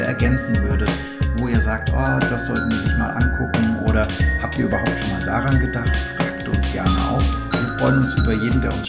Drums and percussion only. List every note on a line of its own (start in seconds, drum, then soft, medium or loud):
0.04 closed hi-hat soft
0.20 kick medium
0.20 closed hi-hat medium
0.54 kick medium
0.54 closed hi-hat medium
0.71 kick medium
0.88 snare loud
0.88 closed hi-hat medium
1.21 kick medium
1.21 closed hi-hat medium
1.38 closed hi-hat soft
1.54 kick loud
1.54 closed hi-hat medium
1.87 kick medium
1.87 closed hi-hat medium
2.21 snare loud
2.21 closed hi-hat medium
2.56 closed hi-hat medium
2.86 kick medium
2.86 closed hi-hat medium
3.20 kick medium
3.20 closed hi-hat medium
3.54 snare loud
3.54 closed hi-hat medium
3.87 kick medium
3.87 closed hi-hat medium
4.04 closed hi-hat medium
4.20 kick loud
4.20 closed hi-hat medium
4.52 closed hi-hat medium
4.86 snare medium
4.86 closed hi-hat medium
5.21 closed hi-hat medium
5.52 kick medium
5.52 closed hi-hat medium
5.86 kick medium
5.86 closed hi-hat medium
6.20 snare loud
6.20 closed hi-hat medium
6.53 kick medium
6.53 closed hi-hat medium
6.69 closed hi-hat soft
6.86 kick loud
6.86 closed hi-hat medium
7.19 kick medium
7.19 closed hi-hat medium
7.53 snare medium
7.53 closed hi-hat medium
7.87 closed hi-hat medium
8.17 kick medium
8.17 closed hi-hat medium
8.51 kick medium
8.51 closed hi-hat medium